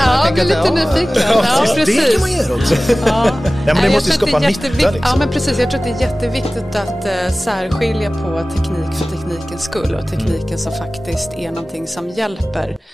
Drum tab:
HH |xxxxxx|xxxxxx|xxxxxx|xxxxxx|
SD |---o--|---o--|---o--|---o--|
BD |o-o--o|o-o--o|o-o--o|o-o--o|

HH |xxxxxx|
SD |---r--|
BD |o-o--o|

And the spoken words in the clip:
Ja, Jag blir lite att, ja, nyfiken. Ja, Ja, det precis. kan man göra också. Ja. Nej, men det måste tror skapa att det är nytta. Liksom. Ja, men precis. Jag tror att det är jätteviktigt att eh, särskilja på teknik för teknikens skull och tekniken som faktiskt är någonting som hjälper